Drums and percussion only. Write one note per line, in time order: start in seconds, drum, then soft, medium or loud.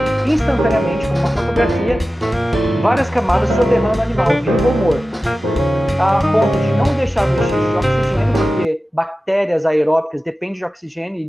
0.06 hi-hat pedal soft
0.06 ride medium
0.17 snare soft
0.27 snare soft
0.27 ride soft
0.38 ride medium
0.70 ride medium
1.03 hi-hat pedal medium
1.14 snare medium
1.24 snare medium
1.35 snare medium
1.56 kick medium
1.56 crash medium
1.68 snare soft
1.88 kick medium
2.00 hi-hat pedal medium
2.00 ride medium
2.21 snare soft
2.21 ride soft
2.32 ride medium
2.53 kick medium
2.53 crash medium
2.97 hi-hat pedal medium
2.97 ride medium
3.18 ride soft
3.29 ride medium
3.61 ride medium
3.94 hi-hat pedal soft
3.94 ride medium
4.26 ride medium
4.59 ride medium
4.91 ride medium
5.13 snare medium
5.23 hi-hat pedal medium
5.23 ride medium
5.56 ride medium
5.88 hi-hat pedal medium
5.88 ride medium
6.09 ride soft
6.20 ride medium
6.42 ride soft
6.53 ride medium
6.85 snare soft
6.85 hi-hat pedal soft
6.85 ride medium
7.06 kick soft
7.17 hi-hat pedal medium
7.17 ride medium
7.38 ride soft
7.49 ride medium
7.82 hi-hat pedal soft
7.82 ride medium
8.03 ride medium
8.35 snare medium
8.35 ride medium